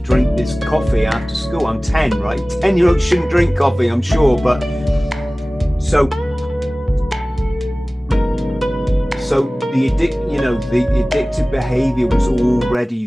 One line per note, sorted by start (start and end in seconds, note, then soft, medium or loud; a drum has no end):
0.09 0.85 B1 loud
0.09 4.08 C#3 medium
0.09 4.06 D3 medium
0.09 4.06 F#3 medium
0.09 4.07 A3 medium
0.09 0.50 D5 medium
0.09 kick loud
0.09 closed hi-hat medium
0.13 4.08 E4 medium
0.38 closed hi-hat medium
0.50 0.61 C#5 medium
0.61 2.11 C#5 medium
0.61 closed hi-hat medium
0.87 1.84 B1 loud
0.87 kick medium
0.87 closed hi-hat soft
1.11 finger snap loud
1.11 closed hi-hat medium
1.38 closed hi-hat soft
1.60 closed hi-hat medium
1.88 2.84 B1 loud
1.88 kick medium
1.88 closed hi-hat medium
2.11 2.90 B4 medium
2.11 closed hi-hat medium
2.37 closed hi-hat soft
2.62 closed hi-hat medium
2.88 3.36 D2 medium
2.88 3.12 A4 medium
2.88 kick medium
3.11 3.84 B4 medium
3.11 finger snap loud
3.11 closed hi-hat medium
3.37 4.08 F#2 loud
3.37 kick medium
3.37 closed hi-hat soft
3.61 closed hi-hat medium
4.09 4.85 B1 loud
4.09 8.08 C#3 medium
4.09 8.06 D3 medium
4.09 8.07 F#3 medium
4.09 8.07 A3 medium
4.09 4.61 E5 medium
4.09 kick loud
4.09 closed hi-hat medium
4.14 8.08 F#4 medium
4.38 closed hi-hat medium
4.61 6.11 D5 medium
4.61 closed hi-hat medium
4.87 5.58 B1 medium
4.87 kick medium
4.87 closed hi-hat soft
5.11 finger snap loud
5.11 closed hi-hat medium
5.38 closed hi-hat soft
5.60 6.84 D2 loud
5.60 kick medium
5.60 closed hi-hat medium
5.88 kick medium
5.88 closed hi-hat medium
6.11 7.11 B4 medium
6.11 closed hi-hat medium
6.38 closed hi-hat soft
6.62 closed hi-hat medium
6.88 7.36 B1 medium
6.88 kick medium
7.11 7.84 A4 medium
7.11 finger snap loud
7.11 closed hi-hat medium
7.37 8.08 B1 loud
7.37 kick medium
7.37 closed hi-hat soft
7.61 closed hi-hat medium
7.88 closed hi-hat soft
8.09 8.85 G#1 loud
8.09 12.75 B2 medium
8.09 12.06 C#3 medium
8.09 12.07 F#3 medium
8.09 12.07 G#3 medium
8.09 12.08 B3 medium
8.09 12.75 F#4 medium
8.09 8.58 A#4 medium
8.09 12.75 C#5 medium
8.09 12.75 A#5 medium
8.09 kick loud
8.09 closed hi-hat medium
8.13 12.08 D#4 medium
8.38 closed hi-hat medium
8.61 9.61 B4 medium
8.61 closed hi-hat medium
8.87 9.36 G#1 medium
8.87 kick medium
8.87 closed hi-hat soft
9.11 finger snap loud
9.11 closed hi-hat medium
9.38 closed hi-hat soft
9.60 10.38 A#4 medium
9.60 closed hi-hat medium
9.88 10.84 G#1 loud
9.88 kick medium
9.88 closed hi-hat medium
10.11 closed hi-hat medium
10.38 11.07 C#5 medium
10.38 closed hi-hat soft
10.62 closed hi-hat medium
10.88 11.36 G#1 loud
10.88 kick medium
11.11 11.84 D#5 medium
11.11 finger snap loud
11.11 closed hi-hat medium
11.38 12.08 G#1 loud
11.38 kick medium
11.38 closed hi-hat soft
11.62 closed hi-hat medium
12.09 12.75 G#1 loud
12.09 12.75 C#3 medium
12.09 12.75 F#3 medium
12.09 12.75 G#3 medium
12.09 12.75 B3 medium
12.09 12.61 A#4 medium
12.09 kick loud
12.09 closed hi-hat medium
12.13 12.75 C#4 medium
12.38 closed hi-hat medium
12.61 12.75 B4 medium
12.61 closed hi-hat medium